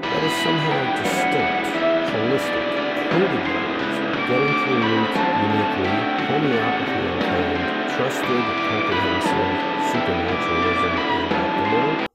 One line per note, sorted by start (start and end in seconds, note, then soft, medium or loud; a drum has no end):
0.03 0.30 E1 medium
0.03 0.71 E3 medium
0.03 0.72 G3 loud
0.03 0.73 B3 loud
0.03 0.73 E4 loud
0.03 12.06 D5 medium
0.03 4.10 E5 medium
0.03 0.73 B5 loud
0.03 kick loud
0.03 crash loud
0.37 0.64 E1 medium
0.37 ride medium
0.71 0.99 E1 medium
0.71 1.07 E3 medium
0.71 1.07 G3 medium
0.71 1.06 B3 medium
0.71 1.05 E4 medium
0.71 1.40 B4 medium
0.71 1.04 G5 loud
0.71 ride medium
1.05 1.33 E1 medium
1.05 1.38 E3 medium
1.05 1.40 G3 medium
1.05 1.40 B3 medium
1.05 1.41 E4 medium
1.05 1.70 F#5 medium
1.05 snare loud
1.05 ride loud
1.39 1.67 E1 medium
1.39 2.07 E3 medium
1.39 2.08 G3 medium
1.39 2.08 B3 medium
1.39 2.09 E4 medium
1.39 ride medium
1.74 2.01 E2 medium
1.74 2.43 E5 medium
1.74 2.06 E5 medium
1.74 ride medium
2.08 2.35 E1 medium
2.08 2.76 E3 loud
2.08 2.77 G3 loud
2.08 2.77 B3 loud
2.08 2.78 E4 loud
2.08 3.42 D5 loud
2.08 kick loud
2.08 ride loud
2.42 2.69 B1 medium
2.42 3.46 D5 medium
2.42 ride medium
2.76 3.04 D2 medium
2.76 3.12 E3 medium
2.76 3.12 G3 medium
2.76 3.10 B3 medium
2.76 3.10 E4 medium
2.76 ride medium
3.11 3.38 E1 loud
3.11 3.44 E3 medium
3.11 3.45 G3 medium
3.11 3.45 B3 medium
3.11 3.45 E4 medium
3.11 snare loud
3.11 ride loud
3.45 3.72 E1 medium
3.45 4.11 E3 medium
3.45 4.14 G3 medium
3.45 4.12 B3 medium
3.45 4.12 E4 medium
3.45 3.80 C6 medium
3.45 ride medium
3.79 4.06 C#2 loud
3.79 4.14 B4 medium
3.79 ride medium
4.13 4.40 D2 medium
4.13 4.81 D3 loud
4.13 4.82 A3 loud
4.13 8.20 C4 medium
4.13 4.83 C4 loud
4.13 4.83 F#4 loud
4.13 8.19 A5 medium
4.13 4.84 D6 loud
4.13 kick loud
4.13 ride loud
4.48 4.75 D2 loud
4.48 ride medium
4.81 5.09 D2 medium
4.81 5.16 D3 medium
4.81 5.16 A3 medium
4.81 5.15 C4 medium
4.81 5.14 F#4 medium
4.81 5.50 C5 medium
4.81 5.16 B5 loud
4.81 ride medium
5.15 5.44 D2 loud
5.15 5.48 D3 medium
5.15 5.49 A3 medium
5.15 5.50 C4 medium
5.15 5.50 F#4 loud
5.15 5.48 A5 loud
5.15 snare loud
5.15 ride loud
5.50 5.77 D2 medium
5.50 6.17 D3 medium
5.50 6.18 A3 medium
5.50 6.19 C4 medium
5.50 6.19 F#4 medium
5.50 5.82 A5 loud
5.50 ride medium
5.84 6.11 D3 loud
5.84 6.53 E5 medium
5.84 6.19 G5 loud
5.84 ride medium
6.18 6.45 D2 medium
6.18 6.85 D3 loud
6.18 6.86 A3 loud
6.18 6.87 C4 loud
6.18 6.88 F#4 loud
6.18 7.55 F#5 medium
6.18 kick loud
6.18 ride loud
6.53 6.80 A1 medium
6.53 7.55 D5 medium
6.53 ride medium
6.87 7.14 C3 medium
6.87 7.21 D3 medium
6.87 7.20 A3 medium
6.87 7.20 C4 medium
6.87 7.19 F#4 medium
6.87 kick medium
6.87 ride medium
7.20 7.48 D2 loud
7.20 7.54 D3 medium
7.20 7.54 A3 medium
7.20 7.56 C4 medium
7.20 7.56 F#4 loud
7.20 snare loud
7.20 ride loud
7.55 7.82 D2 medium
7.55 8.21 D3 medium
7.55 8.22 A3 medium
7.55 8.22 C4 medium
7.55 8.22 F#4 medium
7.55 7.89 C5 medium
7.55 ride medium
7.89 8.16 D2 medium
7.89 8.23 B4 medium
7.89 ride medium
8.22 8.50 E1 medium
8.22 8.90 E3 loud
8.22 8.91 G3 loud
8.22 8.91 B3 loud
8.22 8.92 E4 loud
8.22 12.06 E5 medium
8.22 10.26 B5 loud
8.22 8.93 D6 loud
8.22 kick loud
8.22 crash loud
8.57 8.84 E1 medium
8.57 ride medium
8.90 9.19 E1 medium
8.90 9.26 E3 medium
8.90 9.26 G3 medium
8.90 9.25 B3 medium
8.90 9.23 E4 medium
8.90 9.60 B4 medium
8.90 9.27 B5 loud
8.90 ride medium
9.25 9.53 E1 medium
9.25 9.58 E3 medium
9.25 9.59 G3 medium
9.25 9.59 B3 medium
9.25 9.60 E4 medium
9.25 9.95 A5 loud
9.25 snare loud
9.25 ride loud
9.59 9.87 E1 medium
9.59 10.26 E3 medium
9.59 10.28 G3 medium
9.59 10.27 B3 medium
9.59 10.28 E4 medium
9.59 ride medium
9.94 10.22 E2 loud
9.94 10.62 E5 medium
9.94 10.28 G5 loud
9.94 ride medium
10.27 10.55 E1 medium
10.27 10.94 E3 medium
10.27 10.96 G3 loud
10.27 10.96 B3 loud
10.27 10.96 E4 loud
10.27 12.06 A5 medium
10.27 10.98 D6 loud
10.27 kick loud
10.27 ride loud
10.62 10.89 B1 medium
10.62 11.65 D5 medium
10.62 ride medium
10.96 11.24 D2 medium
10.96 11.31 E3 medium
10.96 11.31 G3 medium
10.96 11.30 B3 medium
10.96 11.29 E4 medium
10.96 11.31 B5 loud
10.96 ride medium
11.30 11.58 E1 loud
11.30 11.63 E3 medium
11.30 11.65 G3 medium
11.30 11.65 B3 loud
11.30 11.66 E4 medium
11.30 12.01 A5 loud
11.30 snare loud
11.30 ride loud
11.64 11.92 E1 medium
11.64 12.06 E3 medium
11.64 12.06 G3 medium
11.64 12.06 B3 medium
11.64 12.06 E4 medium
11.64 11.99 C6 medium
11.64 ride medium
11.99 12.06 C#2 loud
11.99 12.06 B4 medium
11.99 12.06 G5 medium
11.99 ride medium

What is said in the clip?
that is somehow distinct holistic, coded vitalism, getting to the root uniquely, homeopathy in kind, trusted, comprehensive, supernaturalism, and optimal.